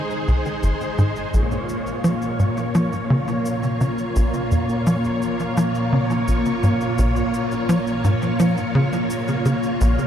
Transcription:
Already playing: string machine G#3 D#4 G#4 C5
0.10 cabasa
0.28 analog synth bass C2, cabasa, low woodblock
0.46 cabasa, low woodblock
0.63 analog synth bass G#1, cabasa
0.81 cabasa, low woodblock
0.98 analog synth bass G#2, cabasa
1.16 cabasa
1.34 analog synth bass A#1, string machine A#2 A#3 F4 C#5, cabasa
1.51 cabasa
1.69 cabasa
1.87 cabasa
2.04 analog synth bass F3, cabasa
2.22 cabasa
2.39 analog synth bass G#2, cabasa
2.57 cabasa
2.75 analog synth bass F3, cabasa
2.93 cabasa
3.10 analog synth bass C#3
3.28 cabasa
3.45 cabasa
3.63 cabasa
3.81 analog synth bass C#3, cabasa
3.98 cabasa
4.16 analog synth bass A#1, cabasa
4.34 cabasa
4.51 analog synth bass F2, cabasa
4.69 cabasa
4.87 analog synth bass F3, cabasa
5.04 cabasa
5.22 cabasa
5.40 cabasa
5.57 analog synth bass F3, cabasa
5.75 cabasa
5.93 analog synth bass C#3
6.10 cabasa
6.28 analog synth bass A#1, cabasa
6.46 cabasa
6.63 analog synth bass G#2, cabasa
6.81 cabasa
6.98 analog synth bass A#1, cabasa
7.16 cabasa
7.34 cabasa
7.51 cabasa
7.69 analog synth bass F3, cabasa
7.87 cabasa
8.04 analog synth bass G#2, cabasa
8.22 cabasa
8.40 analog synth bass F3, cabasa
8.57 cabasa
8.75 analog synth bass C#3
8.93 cabasa
9.10 cabasa
9.28 cabasa
9.45 analog synth bass C#3, cabasa
9.63 cabasa
9.81 analog synth bass A#1, cabasa
9.99 cabasa

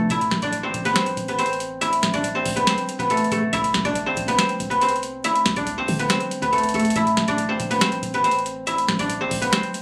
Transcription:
Already playing: tine electric piano C3 F3 A3 D4 F4, guzheng A3 B3 D4 E4 A4 B4 D5 E5
0.10 808-style bass A1, guzheng E4 E5, kick, closed hi-hat
0.21 closed hi-hat
0.31 808-style bass A1, kick, snare
0.42 guzheng D4 D5, kick, closed hi-hat
0.53 closed hi-hat
0.63 guzheng C4 C5
0.74 808-style bass A1, kick, closed hi-hat
0.85 guzheng B3 B4, closed hi-hat
0.96 guzheng C4 C5, snare, closed hi-hat
1.06 closed hi-hat
1.17 808-style bass A1, kick, closed hi-hat
1.28 guzheng B3 B4, closed hi-hat
1.38 guzheng C4 C5, closed hi-hat
1.46 closed hi-hat
1.53 closed hi-hat
1.60 closed hi-hat
1.81 guzheng E4 E5, closed hi-hat
1.93 closed hi-hat
2.03 808-style bass A1, kick, snare
2.14 guzheng D4 D5, kick, closed hi-hat
2.24 closed hi-hat
2.35 guzheng C4 C5
2.46 808-style bass C2, kick, open hi-hat
2.56 guzheng B3 B4, closed hi-hat
2.67 guzheng C4 C5, snare, closed hi-hat
2.78 closed hi-hat
2.89 closed hi-hat
2.99 808-style bass A1, guzheng B3 B4, kick, closed hi-hat
3.10 guzheng A3 A4, closed hi-hat
3.17 closed hi-hat
3.24 closed hi-hat
3.31 808-style bass A1, guzheng A3 A4, kick, closed hi-hat
3.53 808-style bass C2, guzheng E4 E5, kick, closed hi-hat
3.64 closed hi-hat
3.74 808-style bass C2, kick, snare
3.85 guzheng D4 D5, kick, closed hi-hat
3.95 closed hi-hat
4.06 guzheng C4 C5
4.17 808-style bass C2, kick, closed hi-hat
4.28 guzheng B3 B4, closed hi-hat
4.39 guzheng C4 C5, snare, closed hi-hat
4.49 closed hi-hat
4.60 808-style bass C2, kick, closed hi-hat
4.70 guzheng B3 B4, closed hi-hat
4.81 guzheng C4 C5, closed hi-hat
4.89 closed hi-hat
4.96 closed hi-hat
5.03 closed hi-hat
5.24 guzheng E4 E5, closed hi-hat
5.36 closed hi-hat
5.46 808-style bass D2, kick, snare
5.56 guzheng D4 D5, kick, closed hi-hat
5.67 closed hi-hat
5.78 808-style bass C2, guzheng C4 C5
5.88 808-style bass D3, kick, open hi-hat
5.99 guzheng B3 B4, closed hi-hat
6.10 guzheng C4 C5, snare, closed hi-hat
6.20 closed hi-hat
6.31 closed hi-hat
6.42 808-style bass D2, guzheng B3 B4, kick, closed hi-hat
6.52 guzheng A3 A4, closed hi-hat
6.58 closed hi-hat
6.63 closed hi-hat
6.69 closed hi-hat
6.74 808-style bass D2, guzheng A3 A4, kick, closed hi-hat
6.80 closed hi-hat
6.85 closed hi-hat
6.90 closed hi-hat
6.96 808-style bass A1, guzheng E4 E5, kick, closed hi-hat
7.07 closed hi-hat
7.17 808-style bass A1, kick, snare
7.28 guzheng D4 D5, kick, closed hi-hat
7.38 closed hi-hat
7.49 guzheng C4 C5
7.60 808-style bass A1, kick, closed hi-hat
7.71 guzheng B3 B4, closed hi-hat
7.81 guzheng C4 C5, snare, closed hi-hat
7.92 closed hi-hat
8.03 808-style bass A1, kick, closed hi-hat
8.14 guzheng B3 B4, closed hi-hat
8.24 guzheng C4 C5, closed hi-hat
8.31 closed hi-hat
8.39 closed hi-hat
8.46 closed hi-hat
8.67 guzheng E4 E5, closed hi-hat
8.78 closed hi-hat
8.89 808-style bass A1, kick, snare
8.99 guzheng D4 D5, kick, closed hi-hat
9.10 closed hi-hat
9.21 guzheng C4 C5
9.31 808-style bass C2, kick, open hi-hat
9.41 guzheng B3 B4, closed hi-hat
9.53 guzheng C4 C5, snare, closed hi-hat
9.63 closed hi-hat
9.74 closed hi-hat

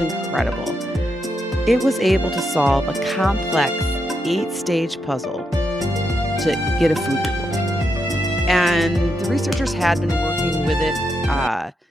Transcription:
Already playing: grand piano F3 G3 A#3 D4, violin section F5
0.09 grand piano G3, synth arpeggio sound F4, shaker
0.24 synth arpeggio sound A#4, shaker
0.38 grand piano A#3, synth arpeggio sound F4, violin section D5, kick, shaker
0.52 synth arpeggio sound D5, low woodblock
0.66 grand piano D4, synth arpeggio sound F4, shaker
0.81 shaker
0.95 grand piano F3, synth arpeggio sound A4, violin section C5, kick, shaker
1.23 grand piano A3, synth arpeggio sound F4, shaker
1.38 shaker
1.52 grand piano F3, kick, shaker
1.80 grand piano A3, synth arpeggio sound F4, shaker
1.95 synth arpeggio sound C5, shaker
2.09 grand piano C4, synth arpeggio sound F4, violin section F5, kick, shaker
2.23 synth arpeggio sound D5
2.38 grand piano D4, synth arpeggio sound F4, low woodblock, shaker
2.52 shaker
2.66 grand piano F3, synth arpeggio sound A4, violin section D5, kick, shaker
2.95 grand piano A3, synth arpeggio sound F4, shaker
3.09 shaker
3.23 grand piano F3, violin section F5, kick, shaker
3.52 grand piano A3, synth arpeggio sound F4, shaker
3.67 synth arpeggio sound C5, shaker
3.81 grand piano C4, synth arpeggio sound F4, kick, shaker
3.95 synth arpeggio sound D5
4.09 grand piano D4, synth arpeggio sound F4, low woodblock, shaker
4.24 shaker
4.38 synth arpeggio sound A4
4.67 synth arpeggio sound F4
5.10 synth arpeggio sound F4
5.24 synth arpeggio sound D5
5.38 synth arpeggio sound F4
5.53 grand piano F3, violin section D5, kick, shaker
5.81 double bass section G1, grand piano G3, synth arpeggio sound F4, violin section F5, shaker
5.96 synth arpeggio sound A#4, shaker
6.10 grand piano A#3, synth arpeggio sound F4, kick, shaker
6.24 synth arpeggio sound D5
6.38 double bass section G1, grand piano D4, synth arpeggio sound F4, violin section G5, shaker
6.53 shaker
6.67 grand piano F3, synth arpeggio sound G4, kick, shaker
6.95 double bass section G2, grand piano G3, synth arpeggio sound F4, violin section G5, low woodblock, shaker
7.10 shaker
7.24 grand piano F3, finger snap, kick, shaker
7.52 double bass section G1, grand piano G3, synth arpeggio sound F4, violin section F5, shaker
7.67 synth arpeggio sound A#4, shaker
7.81 grand piano A#3, synth arpeggio sound F4, violin section E5, kick, shaker
7.96 synth arpeggio sound D5
8.09 double bass section G1, grand piano D4, synth arpeggio sound F4, shaker
8.24 shaker
8.38 grand piano F3, synth arpeggio sound G4, kick, shaker
8.66 double bass section G1, grand piano G3, synth arpeggio sound F4, shaker
8.81 shaker
8.95 grand piano F3, violin section D5, kick, shaker
9.24 double bass section G2, grand piano G3, synth arpeggio sound F4, shaker
9.38 synth arpeggio sound A#4, shaker
9.52 grand piano A#3, synth arpeggio sound F4, finger snap, kick, shaker
9.67 synth arpeggio sound D5, low woodblock
9.81 double bass section G1, grand piano D4, synth arpeggio sound F4, shaker
9.95 shaker
10.09 grand piano F3, synth arpeggio sound A4, violin section F5, kick, shaker
10.38 double bass section F1, grand piano A3, synth arpeggio sound F4, shaker
10.53 shaker
10.67 grand piano F3, violin section A5, kick, shaker
10.95 double bass section F1, grand piano A3, synth arpeggio sound F4, shaker
11.09 synth arpeggio sound C5, shaker
11.24 grand piano C4, synth arpeggio sound F4, violin section G5, kick, shaker
11.38 synth arpeggio sound D5

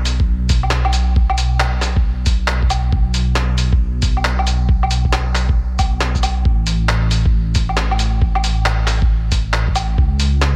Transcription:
Already playing: detuned saw bass B1
0.05 open hi-hat, shaker
0.20 kick
0.49 kick, open hi-hat, shaker
0.63 low woodblock
0.71 clap
0.85 low woodblock
0.93 open hi-hat, shaker
1.16 kick
1.30 low woodblock
1.38 open hi-hat, shaker
1.60 clap, low woodblock
1.82 clap, open hi-hat, shaker
1.96 kick
2.26 kick, open hi-hat, shaker
2.48 clap
2.63 kick
2.70 open hi-hat, low woodblock, shaker
2.92 detuned saw bass B1, kick
3.14 open hi-hat, shaker
3.36 clap
3.58 open hi-hat, shaker
3.73 kick
4.02 kick, open hi-hat, shaker
4.17 low woodblock
4.25 clap
4.39 low woodblock
4.47 open hi-hat, shaker
4.69 kick
4.83 low woodblock
4.91 open hi-hat, shaker
5.05 kick
5.13 clap, low woodblock
5.35 clap, open hi-hat, shaker
5.49 kick
5.79 kick, open hi-hat, low woodblock, shaker
6.01 clap
6.15 kick, shaker
6.23 open hi-hat, low woodblock, shaker
6.45 detuned saw bass A1, kick
6.67 open hi-hat, shaker
6.89 clap
7.11 open hi-hat, shaker
7.26 kick
7.55 kick, open hi-hat, shaker
7.69 low woodblock
7.77 clap
7.91 low woodblock
7.99 open hi-hat, shaker
8.22 kick
8.35 low woodblock
8.44 open hi-hat, shaker
8.66 clap, low woodblock
8.87 clap, open hi-hat, shaker
9.02 kick
9.32 kick, open hi-hat, shaker
9.53 clap
9.68 kick
9.76 open hi-hat, low woodblock, shaker
9.98 detuned saw bass C#2, kick
10.20 open hi-hat, shaker
10.42 clap

